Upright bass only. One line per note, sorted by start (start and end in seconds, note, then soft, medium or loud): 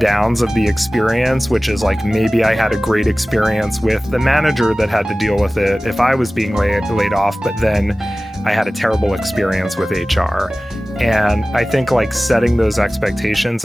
0.07 0.45 C2 medium
0.50 0.63 C2 medium
0.67 1.04 C2 medium
1.09 1.22 C2 medium
1.26 1.76 C#2 medium
1.85 2.35 B1 medium
2.44 2.81 C2 medium
2.86 2.99 G2 medium
3.03 3.40 C2 medium
3.45 3.59 C2 medium
3.62 4.12 C2 medium
4.21 4.71 C2 medium
4.80 5.18 F2 medium
5.22 5.36 C2 medium
5.39 5.77 F2 medium
5.82 5.95 F2 medium
5.99 6.49 F2 medium
6.57 7.07 F2 medium
7.16 7.54 G2 medium
7.58 7.72 D2 medium
7.75 8.13 G2 loud
8.18 8.31 G2 medium
8.35 8.85 G2 medium
8.94 9.44 G2 medium
9.53 9.90 F2 medium
9.94 10.08 C2 medium
10.11 10.49 F2 medium
10.54 10.67 C2 medium
10.70 11.20 A#1 medium
11.29 11.80 B1 medium
11.89 12.26 C2 loud
12.31 12.44 G2 loud
12.48 12.85 C2 loud
12.90 13.03 C2 medium
13.06 13.32 C2 medium
13.35 13.46 A#1 medium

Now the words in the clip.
downs of the experience, which is like maybe I had a great experience with the manager that had to deal with it if I was being laid, laid off, but then I had a terrible experience with HR. And I think like setting those expectations